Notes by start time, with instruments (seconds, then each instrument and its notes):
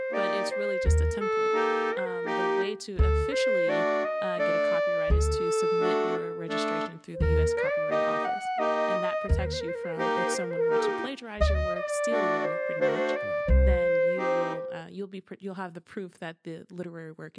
Already playing: clarinet C5
0.11 accordion A#3 D#4 G4, clarinet D5
0.51 clarinet C5
0.85 upright bass D#2, clarinet A#4
1.21 clarinet A4
1.53 accordion A#3 D#4 G4
1.93 clarinet A#4 C5
2.06 clarinet A#4
2.25 accordion A#3 D#4 G4, clarinet G4
2.99 upright bass D2, clarinet A4
3.32 clarinet C5
3.67 accordion A3 D4 F#4, clarinet D5
4.04 clarinet D#5
4.38 accordion A3 D4 A4, clarinet D5
5.10 upright bass D2, clarinet A4
5.80 accordion A3 D4 F#4
6.49 accordion A3 D4 A4
7.14 alto flute C5
7.20 upright bass D#2, clarinet A#4, alto flute A#4
7.57 alto flute D5, clarinet D5
7.89 accordion A#3 D#4 G4, clarinet D#5, alto flute D#5
8.25 clarinet F#5, alto flute F#5
8.58 accordion A#3 D#4 G4, clarinet D#5, alto flute D#5
9.29 upright bass D#2, clarinet A#4
9.38 clarinet C5
9.46 clarinet A#4
9.53 clarinet C5
9.61 clarinet A#4
9.68 clarinet C5
9.75 clarinet A#4
9.84 clarinet C5
9.92 clarinet A#4
9.97 accordion A#3 D#4 G4, clarinet C5
10.06 clarinet A#4
10.17 clarinet C5
10.28 clarinet A#4
10.34 clarinet C5
10.44 clarinet A#4
10.51 clarinet C5
10.57 alto flute A#4
10.61 clarinet A#4
10.70 accordion A#3 D#4 G4
11.39 upright bass D2, alto flute D#5, clarinet D#5
11.47 clarinet D5, alto flute D5
11.52 alto flute D#5, clarinet D#5
11.75 alto flute D5, clarinet D5
12.10 accordion A3 D4 F#4
12.44 clarinet C5
12.79 accordion A3 D4 F#4, alto flute C5, clarinet C5
12.89 clarinet A#4
12.96 clarinet C5
13.12 alto flute D5
13.17 clarinet D5
13.47 upright bass C2, alto flute C5, clarinet C5
14.17 accordion C4 D#4 G4